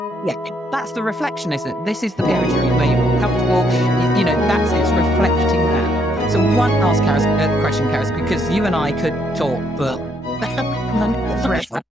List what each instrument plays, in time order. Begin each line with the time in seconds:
Already playing: clarinet G#4, flute section B5
0.10 french horn section E3, oboe E5
2.17 double bass section B1, timpani B2, cello section B2, trombone section D#3 F#3, french horn section B3, viola section D#4 D#5, clarinet F#4, trumpet section F#4, oboe G#4, flute section D#5, violin section B5, tam-tam
2.32 french horn section D#4, viola section F#4 F#5, violin section D#6
2.38 violin section D#6
2.51 french horn section C#4, viola section D#4 D#5, violin section C#6
2.68 trombone section D#3 F#3, french horn section B3, trumpet section F#4, viola section F#4 F#5, oboe F#4, violin section B5
2.84 french horn section A#3, viola section D#4 D#5, violin section A#5
3.03 viola section F#4 F#5
3.19 french horn section G#3, viola section D#4 D#5, oboe G#4, violin section G#5
3.36 french horn section F#3, viola section F#4 F#5, violin section F#5
3.53 viola section D#4 D#5
3.69 trombone section D#3 F#3, french horn section B3, viola section F#4 F#5, trumpet section F#4, oboe F#4, violin section B5
3.86 viola section D#4 D#5, oboe E4
4.03 oboe D#4, viola section F#4 F#5
4.20 cello section D#2, double bass section D#2, trombone section D#3 F#3, french horn section A#3, viola section D#4 D#5, trumpet section A#4, violin section A#5
4.37 french horn section G#3, viola section F#4 F#5, violin section G#5
4.54 viola section D#4 D#5
4.69 trombone section D#3 F#3, french horn section F#3, oboe F#4, viola section F#4 F#5, trumpet section A#4, violin section F#5
4.85 french horn section A#3, viola section D#4 D#5, violin section A#5
5.03 viola section F#4 F#5
5.17 trombone section D#3 F#3, french horn section A#3, viola section D#4 D#5, oboe G#4, trumpet section A#4, violin section A#5
5.22 violin section A#5
5.36 oboe F#4, viola section F#4 F#5
5.52 viola section D#4 D#5, oboe A#4
5.68 viola section F#4 F#5, oboe G#4
5.85 viola section D#4 D#5, oboe F#4
6.01 viola section F#4 F#5, oboe C#5
6.17 double bass section G#1, cello section G#2, trombone section D#3 G#3, french horn section B3, clarinet G#4, trumpet section G#4, oboe B4, viola section B4 D#5, flute section D#5, violin section B5
6.33 french horn section E4, viola section G#4 B4, violin section E6
6.50 french horn section D#4, viola section B4 D#5, violin section D#6
6.66 french horn section C#4, oboe G#4, viola section G#4 B4, violin section C#6
6.82 french horn section B3, viola section B4 D#5, violin section B5
7.01 viola section G#4 B4
7.16 french horn section A#3, oboe D#4, viola section B4 D#5, violin section A#5
7.33 french horn section G#3, viola section G#4 B4, violin section G#5
7.50 french horn section C#4, viola section B4 D#5, violin section C#6
7.66 trombone section D#3 G#3, french horn section B3, viola section G#4 B4, trumpet section G#4, violin section B5
7.84 viola section B4 D#5
8.01 french horn section A#3, viola section G#4 B4, violin section A#5
8.17 double bass section E1, cello section E2, trombone section E3 G#3, french horn section A#3, oboe E4, trumpet section E4, viola section B4 E5, flute section E5, violin section A#5
8.35 viola section G#4 G#5
8.53 viola section B4 E5
8.68 trombone section E3 G#3, french horn section G#3, trumpet section E4, viola section G#4, violin section G#5
8.87 viola section B4
9.05 viola section A#4
9.21 viola section G#4
9.38 viola section F#4
9.72 viola section E4
9.89 viola section D#4
10.23 double bass section B1, cello section B2, trombone section D#3 F#3, french horn section B3, viola section D#4 D#5, trumpet section F#4, clarinet F#4, flute section D#5, violin section B5
10.40 french horn section D#4, viola section F#4 F#5, violin section D#6
10.57 french horn section C#4, viola section D#4 D#5, violin section C#6
10.74 french horn section B3, viola section F#4 F#5, violin section B5
10.91 french horn section A#3, viola section D#4 D#5, violin section A#5
11.09 viola section F#4 F#5
11.23 french horn section G#3, oboe D#4, viola section D#4 D#5, violin section G#5
11.41 french horn section F#3, viola section F#4 F#5, violin section F#5